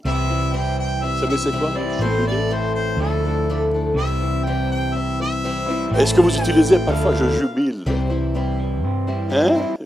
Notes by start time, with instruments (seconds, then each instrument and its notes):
0.05 picked electric bass C2, twelve-string acoustic guitar C3 E3 G3 C4 E4 C5, harmonica E5
0.29 twelve-string acoustic guitar G3 C4 E4 C5
0.53 twelve-string acoustic guitar C3 E3 G3 C4 E4 C5, harmonica G5
0.79 harmonica G5
1.02 twelve-string acoustic guitar G3 C4 E4 C5, harmonica E5
1.27 twelve-string acoustic guitar G3 C4 E4 C5, harmonica E5
1.52 twelve-string acoustic guitar C3 E3 G3 C4 E4 C5
1.75 clean electric guitar E3, twelve-string acoustic guitar G3 C4 E4 C5, harmonica D5
1.79 clean electric guitar C3
1.99 picked electric bass A1, twelve-string acoustic guitar A2 E3 A3 C4 A4 C5, clean electric guitar E4, harmonica C5
2.25 twelve-string acoustic guitar A3 C4 A4 C5, harmonica D5
2.50 twelve-string acoustic guitar A2 E3 A3 C4 A4 C5, harmonica C5
2.75 harmonica C5
2.97 picked electric bass D2, clean electric guitar D3 F3, twelve-string acoustic guitar A3 D4 E4, harmonica A4
3.01 twelve-string acoustic guitar A4
3.25 twelve-string acoustic guitar A3 D4 E4 A4
3.49 twelve-string acoustic guitar D3 F3 A3 D4 E4 A4
3.74 twelve-string acoustic guitar A3 D4 E4 A4
3.94 picked electric bass C2, twelve-string acoustic guitar C3 E3, harmonica E5
3.98 twelve-string acoustic guitar G3 C4 E4 C5
4.22 twelve-string acoustic guitar G3 C4 E4 C5
4.44 twelve-string acoustic guitar C3 E3 G3 C4 E4 C5, harmonica G5
4.71 harmonica G5
4.95 twelve-string acoustic guitar G3 C4 E4 C5, harmonica E5
5.20 twelve-string acoustic guitar G3 C4 E4 C5, harmonica E5
5.44 twelve-string acoustic guitar C3 E3 G3 C4 E4 C5
5.66 clean electric guitar C3 E3 E4, twelve-string acoustic guitar C5
5.70 twelve-string acoustic guitar G3 C4 E4
5.89 picked electric bass A1, clean electric guitar A2
5.93 twelve-string acoustic guitar A2 E3 A3 C4 E4 C5, harmonica A5
6.15 twelve-string acoustic guitar A3 C4 E4 C5
6.39 twelve-string acoustic guitar A2 E3 A3 C4 E4 C5
6.45 harmonica G5
6.67 harmonica G5
6.88 picked electric bass D2, clean electric guitar D3 F3, twelve-string acoustic guitar A3 D4 E4 A4, harmonica F5
7.11 twelve-string acoustic guitar A3 D4 E4 A4
7.86 picked electric bass C2, twelve-string acoustic guitar C3 E3 G3 C4 E4 C5
8.10 clean electric guitar E3, twelve-string acoustic guitar G3 C4 E4 C5
8.34 twelve-string acoustic guitar G3 C4 E4 C5
8.60 clean electric guitar E3
8.84 picked electric bass G2, clean electric guitar C4
9.07 twelve-string acoustic guitar G3 C4 E4 C5
9.30 twelve-string acoustic guitar G3 C4 E4 C5
9.55 twelve-string acoustic guitar G3 C4 E4 C5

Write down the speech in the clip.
Vous savez c'est quoi, jubilé? Est-ce que vous utilisez parfois je jubile? Hein?